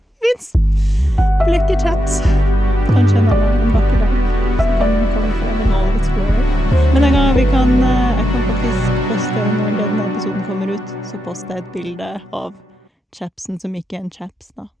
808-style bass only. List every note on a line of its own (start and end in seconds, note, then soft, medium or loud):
0.55 0.99 G1 loud
0.97 1.10 D2 loud
1.08 1.18 G1 medium
1.19 2.21 G1 loud
2.25 2.86 G1 loud
2.89 3.30 G2 loud
3.31 3.72 G1 loud
3.74 3.94 G1 loud
3.95 4.56 E1 loud
4.59 5.61 E1 loud
5.65 6.27 D1 loud
6.29 6.70 D1 loud
6.72 7.13 D2 loud
7.14 7.35 D1 loud
7.36 9.02 G1 loud